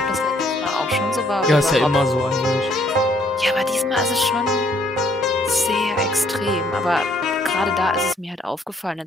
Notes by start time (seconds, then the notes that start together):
Already playing: C2 F2 C3 C4
0.05 C3
0.14 C5, tabla ke
0.39 D#4, tabla te
0.53 tabla te
0.64 C3 F4, tabla ke
0.78 tabla te
0.91 C5, tabla na, tabla ge
1.17 C5
1.23 C2
1.43 G#4 C5, tabla na
1.67 A#4 C5
1.81 F2
1.93 C5, tabla na, tabla ge
2.18 C5, tabla ge
2.31 A#4
2.40 C3 G#4
2.45 tabla na, tabla ge
2.69 A#4 C5, tabla te
2.88 D#5
2.95 F2 C5, tabla na, tabla ge
3.20 C5
3.46 C5, tabla na
3.55 C3
3.96 A#4, tabla na, tabla ge
4.13 C3
4.21 C5, tabla ge
4.46 G#4, tabla na, tabla ge
4.70 C2, tabla ge
4.96 A#4, tabla na, tabla ge
5.23 C5
5.28 F2
5.48 A#4, tabla te
5.60 tabla te
5.72 C5, tabla ke
5.85 C3, tabla te
5.97 G#4, tabla na, tabla ge
6.22 tabla te
6.35 tabla ge
6.40 C3
6.46 C5, tabla na, tabla ge
6.73 C5, tabla ge
6.96 C2 F4, tabla te
7.22 D#4, tabla te
7.46 F4, tabla te
7.56 F2, tabla te
7.71 tabla ke
7.84 tabla te
7.96 F4, tabla na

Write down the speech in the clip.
ob das letztes Mal auch schon so war Ja, oder ist ja immer so eigentlich. Ja, aber diesmal ist es schon sehr extrem. Aber gerade da ist es mir halt aufgefallen.